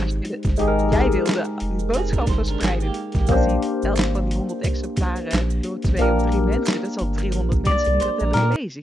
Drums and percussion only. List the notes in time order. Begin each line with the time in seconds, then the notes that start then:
0.10 maracas
0.25 closed hi-hat
0.43 kick, closed hi-hat, maracas
0.47 snare
0.56 closed hi-hat, maracas
0.79 maracas
0.92 kick, closed hi-hat
1.12 maracas
1.26 finger snap, snare, clap, closed hi-hat, maracas
1.44 maracas
1.60 closed hi-hat
1.79 maracas
1.94 closed hi-hat, maracas
2.13 kick, maracas
2.27 kick, closed hi-hat, maracas
2.31 snare
2.46 closed hi-hat, maracas
2.61 finger snap, snare, clap, closed hi-hat, maracas
2.80 maracas
2.94 closed hi-hat
3.12 kick, closed hi-hat, maracas
3.17 snare
3.27 kick, closed hi-hat, maracas
3.49 maracas
3.62 closed hi-hat
3.82 maracas
3.96 finger snap, snare, clap, closed hi-hat, maracas
4.15 maracas
4.31 closed hi-hat
4.49 maracas
4.64 kick, closed hi-hat, maracas
4.83 maracas
4.97 kick, closed hi-hat, maracas
5.01 snare
5.16 closed hi-hat, maracas
5.31 finger snap, snare, clap, closed hi-hat, maracas
5.50 maracas
5.63 closed hi-hat
5.82 kick, closed hi-hat, maracas
5.87 snare
5.97 closed hi-hat, maracas
6.19 maracas
6.32 closed hi-hat
6.52 maracas
6.66 finger snap, snare, clap, closed hi-hat, maracas
6.85 maracas
6.99 closed hi-hat
7.18 closed hi-hat, maracas
7.32 closed hi-hat, maracas
7.52 kick, maracas
7.65 kick, closed hi-hat, maracas
7.70 snare
7.85 closed hi-hat, maracas
8.00 finger snap, closed hi-hat, maracas
8.20 maracas
8.33 snare, closed hi-hat
8.52 closed hi-hat